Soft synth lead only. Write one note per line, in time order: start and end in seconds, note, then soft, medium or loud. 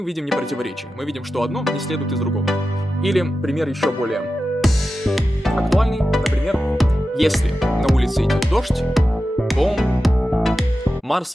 4.11 4.39 D5 medium
4.38 4.66 B4 medium
4.65 5.07 A4 medium
5.06 5.45 G4 medium
5.45 5.57 G4 medium
5.72 6.28 A4 medium
6.26 6.53 D5 loud
6.54 6.79 B4 medium
6.81 7.06 A4 loud
7.07 7.36 B4 medium
7.34 7.90 A4 medium
7.89 8.44 G4 medium
8.43 8.69 D5 loud
8.70 8.99 B4 medium
8.97 9.40 A4 loud
9.38 9.77 G4 medium
9.78 9.90 G4 medium
10.05 10.55 A4 loud
10.59 10.84 B4 loud
10.85 10.98 G4 medium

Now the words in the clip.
увидим непротиворечие. Мы видим, что одно не следует из другого. Или пример еще более актуальный. Например, если на улице идет дождь, то Марс